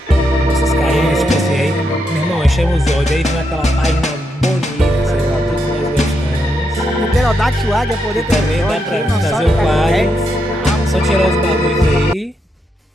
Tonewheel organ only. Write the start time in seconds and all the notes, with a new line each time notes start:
0.07 E3 A#3 D4 A4
0.11 A#4
1.67 E3 A#3 D4
1.88 C5
2.23 A#4
2.62 G4
3.25 E4
4.79 F3 A3 B3
6.33 A4 A#4
6.76 F3 A3 B3 G4
7.11 A4
7.16 A#4
7.54 G4
7.89 A4
7.94 A#4
8.33 G4
8.71 G4
9.48 F3 A3 B3
11.00 B4 D5
11.04 D#5
11.43 B4 D#5
11.83 D5 F5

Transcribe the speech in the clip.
com nossas caronas, tipo assim, aí, meu. meu irmão, aí chama os Zords, aí vem aquela página bonita é que todos nós gostamos. Pterodáctilo, águia, poder também dá pra fazer um dragão quadro. rex. É só tirar os balões aí.